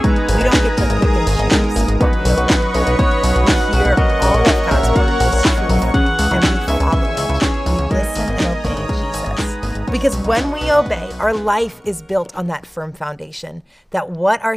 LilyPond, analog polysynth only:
\new Staff \with { instrumentName = "Analog polysynth" } { \time 4/4 \key b \major \tempo 4 = 122 <gis b dis' ais''>4. <gis b dis' ais'>4. <gis b dis' ais'>4 | <fis cis' dis' b'>4. <fis cis' dis' b'>4. <fis cis' dis' b'>4 | <fis ais cis' ais'>4. <fis ais cis' ais'>4. r16 <fis ais cis' dis''>8. | <e b cis' gis'>4. <e b cis' gis'>4. <e b cis' gis'>4 |
<gis b dis' ais'>4. <gis b dis' ais'>4. <gis b dis' ais''>4 | <fis cis' dis' b'>4. <fis cis' dis' b'>4. <fis cis' dis' b'>4 | <fis ais cis' ais'>4. <fis ais cis' ais'>4. <fis ais cis' ais'>4 | }